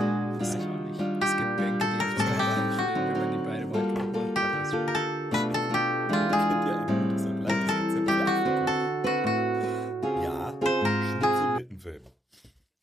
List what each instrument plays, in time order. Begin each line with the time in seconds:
Already playing: nylon-string guitar A#2, koto F#4 G#4
0.00 nylon-string guitar G#3 D4 F#4
0.39 nylon-string guitar G3 D4 F4
0.59 nylon-string guitar D#3
0.99 nylon-string guitar G3 D4 F4
1.21 koto G4
1.38 nylon-string guitar A#2
1.58 nylon-string guitar G3 D4 F4
1.81 koto A4
2.00 koto A#4
2.16 nylon-string guitar A2 G3 C4 D#4, koto A4
2.39 koto G4
2.56 nylon-string guitar G3 C4 D#4
2.79 koto F#4
2.95 nylon-string guitar D3 F#3 C4 D#4
3.15 nylon-string guitar F#3 C4 D#4
3.73 nylon-string guitar G3 A#3 F4 A4
4.13 nylon-string guitar A#3 F4 A4
4.36 koto G4
4.53 nylon-string guitar D3
4.72 nylon-string guitar A#3 F4 A4
4.88 koto A#4
4.95 koto A4
5.31 nylon-string guitar B2 A3 D4 F4, koto B4
5.54 koto A4
5.69 nylon-string guitar A3 D4 F4
5.74 koto G4
6.09 nylon-string guitar E3 G#3 D4 F4
6.13 koto F4
6.29 nylon-string guitar G#3 D4 F4, koto G#4
6.88 nylon-string guitar A2 G3 C4 E4
7.47 nylon-string guitar G3 C4 E4, koto A#4
7.67 nylon-string guitar E3, koto A4
8.06 nylon-string guitar G3 C4 E4, koto G4
8.27 koto F#4
8.45 nylon-string guitar D3 C4 F#4 B4
8.67 koto A4
9.04 nylon-string guitar C4 F#4 B4, koto F#4
9.24 nylon-string guitar A2, koto F#4
9.63 nylon-string guitar C4 F#4 B4
10.02 nylon-string guitar C#3 C4 F4 G#4
10.61 nylon-string guitar C4 F4 G#4
10.66 koto C5
10.81 nylon-string guitar G#2
10.85 koto A#4
11.20 nylon-string guitar C4 F4 G#4, koto G#4